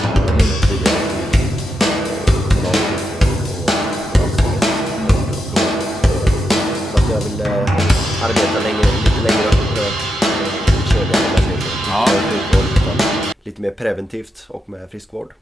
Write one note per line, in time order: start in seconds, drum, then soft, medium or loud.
0.04 mid tom medium
0.16 kick medium
0.28 floor tom medium
0.39 kick medium
0.39 crash medium
0.62 kick medium
0.62 snare soft
0.62 open hi-hat soft
0.86 snare loud
0.86 open hi-hat medium
1.10 open hi-hat soft
1.33 kick medium
1.33 open hi-hat medium
1.58 open hi-hat soft
1.81 snare loud
1.81 open hi-hat medium
2.05 open hi-hat medium
2.27 kick loud
2.27 open hi-hat medium
2.50 kick medium
2.50 open hi-hat medium
2.63 snare soft
2.74 snare medium
2.74 open hi-hat medium
2.98 open hi-hat medium
3.21 kick loud
3.21 open hi-hat medium
3.45 open hi-hat soft
3.68 snare loud
3.68 open hi-hat medium
3.93 open hi-hat soft
4.15 kick loud
4.15 open hi-hat medium
4.38 kick medium
4.38 open hi-hat medium
4.62 snare loud
4.62 open hi-hat medium
4.86 open hi-hat soft
5.09 kick loud
5.09 open hi-hat medium
5.33 open hi-hat medium
5.56 snare loud
5.56 open hi-hat medium
5.81 open hi-hat medium
6.04 kick loud
6.04 open hi-hat medium
6.27 kick medium
6.27 open hi-hat medium
6.50 snare loud
6.50 open hi-hat medium
6.75 open hi-hat medium
6.97 kick loud
6.97 open hi-hat medium
7.21 open hi-hat medium
7.45 high tom medium
7.67 mid tom medium
7.78 snare medium
7.89 kick loud
7.89 crash loud
7.89 crash medium
8.14 crash medium
8.36 snare loud
8.36 crash medium
8.60 crash medium
8.83 kick loud
8.83 crash medium
9.06 kick medium
9.06 crash medium
9.29 snare loud
9.29 crash medium
9.52 kick loud
9.52 crash medium
9.75 crash medium
9.99 crash medium
10.22 snare loud
10.22 crash medium
10.45 crash medium
10.67 kick loud
10.67 crash medium
10.90 kick medium
10.90 crash medium
11.14 snare loud
11.14 crash medium
11.37 kick loud
11.37 crash medium
11.60 crash medium
11.84 crash medium
12.06 snare loud
12.06 crash medium
12.30 crash medium
12.53 kick loud
12.53 crash medium
12.76 kick medium
12.76 crash medium
12.99 snare loud
12.99 crash medium
13.23 crash medium